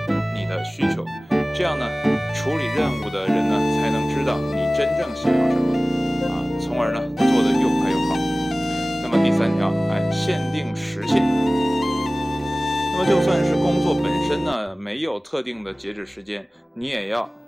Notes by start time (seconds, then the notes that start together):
0.07 A1 E3 G3 C#4 E4 E5
0.32 A1
0.57 F#5
0.81 E1 E3 G3 C#4 E4 G5
1.06 A5
1.30 D2 D3 A3 C#4 F#4 D5
1.79 F#5
2.04 A1 D3 A3 C#4 F#4
2.29 A5
2.53 B5
2.77 D2 D3 A3 C#4 F#4 C#6
3.02 F#5
3.27 D2 D3 A3 D4 F4 A5
4.28 D5
4.52 E5
5.02 D5
5.24 A#1 D3 A#3 C4 F4 E5
5.50 D5
5.74 F5
6.21 C5
6.46 A#4
6.70 D5
7.18 A#1 D#3 A#3 C4 G4 G5
7.55 A5
7.91 A#5
8.14 G5
8.51 F5
9.12 A1 E3 G3 C#4 E4 E5
9.36 D5
9.62 E5
10.11 G5
11.02 A#5
11.08 D2 D3 A3 C4 F4 A5
11.46 A#5
11.82 C6
12.06 A5
12.42 A5
13.03 D2 D3 F3 A#3 D4 G5
13.08 G4
13.29 F5
13.53 G5
14.01 A#5